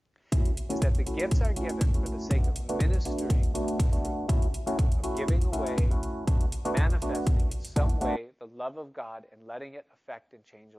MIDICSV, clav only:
0, 0, Header, 1, 2, 480
1, 0, Start_track
1, 0, Tempo, 495868
1, 316, Time_signature, 4, 2, 24, 8
1, 7907, End_track
2, 0, Start_track
2, 0, Title_t, "Clav"
2, 0, Program_c, 0, 7
2, 309, Note_on_c, 0, 57, 82
2, 312, Note_on_c, 0, 61, 78
2, 313, Note_on_c, 0, 64, 77
2, 316, Note_on_c, 0, 66, 94
2, 487, Note_off_c, 0, 57, 0
2, 489, Note_off_c, 0, 61, 0
2, 489, Note_off_c, 0, 64, 0
2, 491, Note_off_c, 0, 66, 0
2, 672, Note_on_c, 0, 57, 81
2, 673, Note_on_c, 0, 61, 76
2, 678, Note_on_c, 0, 64, 79
2, 678, Note_on_c, 0, 66, 92
2, 778, Note_off_c, 0, 57, 0
2, 779, Note_off_c, 0, 61, 0
2, 782, Note_off_c, 0, 64, 0
2, 782, Note_off_c, 0, 66, 0
2, 1028, Note_on_c, 0, 57, 70
2, 1029, Note_on_c, 0, 61, 60
2, 1033, Note_on_c, 0, 64, 63
2, 1035, Note_on_c, 0, 66, 77
2, 1484, Note_off_c, 0, 57, 0
2, 1485, Note_off_c, 0, 61, 0
2, 1487, Note_off_c, 0, 64, 0
2, 1488, Note_off_c, 0, 66, 0
2, 1511, Note_on_c, 0, 57, 69
2, 1512, Note_on_c, 0, 61, 68
2, 1515, Note_on_c, 0, 64, 62
2, 1519, Note_on_c, 0, 66, 82
2, 1849, Note_off_c, 0, 57, 0
2, 1850, Note_off_c, 0, 61, 0
2, 1851, Note_off_c, 0, 64, 0
2, 1853, Note_off_c, 0, 66, 0
2, 1879, Note_on_c, 0, 57, 69
2, 1881, Note_on_c, 0, 61, 62
2, 1884, Note_on_c, 0, 64, 62
2, 1887, Note_on_c, 0, 66, 74
2, 2207, Note_off_c, 0, 57, 0
2, 2208, Note_off_c, 0, 61, 0
2, 2209, Note_off_c, 0, 64, 0
2, 2211, Note_off_c, 0, 66, 0
2, 2232, Note_on_c, 0, 57, 84
2, 2233, Note_on_c, 0, 59, 74
2, 2237, Note_on_c, 0, 62, 79
2, 2238, Note_on_c, 0, 66, 96
2, 2409, Note_off_c, 0, 57, 0
2, 2410, Note_off_c, 0, 59, 0
2, 2412, Note_off_c, 0, 62, 0
2, 2412, Note_off_c, 0, 66, 0
2, 2601, Note_on_c, 0, 57, 83
2, 2605, Note_on_c, 0, 59, 79
2, 2607, Note_on_c, 0, 62, 75
2, 2609, Note_on_c, 0, 66, 95
2, 2703, Note_off_c, 0, 57, 0
2, 2705, Note_off_c, 0, 59, 0
2, 2706, Note_off_c, 0, 62, 0
2, 2707, Note_off_c, 0, 66, 0
2, 2952, Note_on_c, 0, 57, 68
2, 2956, Note_on_c, 0, 59, 62
2, 2958, Note_on_c, 0, 62, 63
2, 2961, Note_on_c, 0, 66, 75
2, 3406, Note_off_c, 0, 57, 0
2, 3408, Note_off_c, 0, 59, 0
2, 3409, Note_off_c, 0, 62, 0
2, 3411, Note_off_c, 0, 66, 0
2, 3426, Note_on_c, 0, 57, 71
2, 3430, Note_on_c, 0, 59, 67
2, 3432, Note_on_c, 0, 62, 65
2, 3433, Note_on_c, 0, 66, 84
2, 3767, Note_off_c, 0, 57, 0
2, 3769, Note_off_c, 0, 59, 0
2, 3769, Note_off_c, 0, 62, 0
2, 3770, Note_off_c, 0, 66, 0
2, 3793, Note_on_c, 0, 57, 67
2, 3796, Note_on_c, 0, 59, 64
2, 3799, Note_on_c, 0, 62, 64
2, 3799, Note_on_c, 0, 66, 73
2, 4124, Note_off_c, 0, 57, 0
2, 4125, Note_off_c, 0, 59, 0
2, 4127, Note_off_c, 0, 62, 0
2, 4127, Note_off_c, 0, 66, 0
2, 4147, Note_on_c, 0, 57, 89
2, 4150, Note_on_c, 0, 61, 78
2, 4153, Note_on_c, 0, 64, 78
2, 4155, Note_on_c, 0, 66, 98
2, 4326, Note_off_c, 0, 57, 0
2, 4328, Note_off_c, 0, 61, 0
2, 4329, Note_off_c, 0, 64, 0
2, 4330, Note_off_c, 0, 66, 0
2, 4515, Note_on_c, 0, 57, 84
2, 4516, Note_on_c, 0, 61, 77
2, 4519, Note_on_c, 0, 64, 78
2, 4523, Note_on_c, 0, 66, 98
2, 4620, Note_off_c, 0, 57, 0
2, 4621, Note_off_c, 0, 61, 0
2, 4622, Note_off_c, 0, 64, 0
2, 4624, Note_off_c, 0, 66, 0
2, 4871, Note_on_c, 0, 57, 73
2, 4875, Note_on_c, 0, 61, 63
2, 4876, Note_on_c, 0, 64, 64
2, 4878, Note_on_c, 0, 66, 81
2, 5326, Note_off_c, 0, 57, 0
2, 5328, Note_off_c, 0, 61, 0
2, 5329, Note_off_c, 0, 64, 0
2, 5329, Note_off_c, 0, 66, 0
2, 5345, Note_on_c, 0, 57, 71
2, 5349, Note_on_c, 0, 61, 66
2, 5351, Note_on_c, 0, 64, 66
2, 5354, Note_on_c, 0, 66, 78
2, 5686, Note_off_c, 0, 57, 0
2, 5688, Note_off_c, 0, 61, 0
2, 5689, Note_off_c, 0, 64, 0
2, 5691, Note_off_c, 0, 66, 0
2, 5717, Note_on_c, 0, 57, 70
2, 5717, Note_on_c, 0, 61, 65
2, 5720, Note_on_c, 0, 64, 65
2, 5724, Note_on_c, 0, 66, 76
2, 6046, Note_off_c, 0, 57, 0
2, 6046, Note_off_c, 0, 61, 0
2, 6047, Note_off_c, 0, 64, 0
2, 6049, Note_off_c, 0, 66, 0
2, 6074, Note_on_c, 0, 57, 83
2, 6074, Note_on_c, 0, 59, 80
2, 6077, Note_on_c, 0, 62, 77
2, 6079, Note_on_c, 0, 66, 94
2, 6250, Note_off_c, 0, 57, 0
2, 6250, Note_off_c, 0, 59, 0
2, 6251, Note_off_c, 0, 62, 0
2, 6253, Note_off_c, 0, 66, 0
2, 6437, Note_on_c, 0, 57, 84
2, 6439, Note_on_c, 0, 59, 80
2, 6440, Note_on_c, 0, 62, 77
2, 6444, Note_on_c, 0, 66, 95
2, 6541, Note_off_c, 0, 57, 0
2, 6542, Note_off_c, 0, 59, 0
2, 6542, Note_off_c, 0, 62, 0
2, 6545, Note_off_c, 0, 66, 0
2, 6794, Note_on_c, 0, 57, 68
2, 6796, Note_on_c, 0, 59, 64
2, 6799, Note_on_c, 0, 62, 65
2, 6802, Note_on_c, 0, 66, 79
2, 7247, Note_off_c, 0, 57, 0
2, 7248, Note_off_c, 0, 59, 0
2, 7250, Note_off_c, 0, 62, 0
2, 7251, Note_off_c, 0, 66, 0
2, 7511, Note_on_c, 0, 57, 79
2, 7512, Note_on_c, 0, 59, 70
2, 7515, Note_on_c, 0, 62, 73
2, 7516, Note_on_c, 0, 66, 90
2, 7626, Note_off_c, 0, 57, 0
2, 7626, Note_off_c, 0, 59, 0
2, 7628, Note_off_c, 0, 62, 0
2, 7629, Note_off_c, 0, 66, 0
2, 7753, Note_on_c, 0, 57, 82
2, 7754, Note_on_c, 0, 59, 73
2, 7758, Note_on_c, 0, 66, 90
2, 7759, Note_on_c, 0, 62, 70
2, 7907, Note_off_c, 0, 57, 0
2, 7907, Note_off_c, 0, 59, 0
2, 7907, Note_off_c, 0, 62, 0
2, 7907, Note_off_c, 0, 66, 0
2, 7907, End_track
0, 0, End_of_file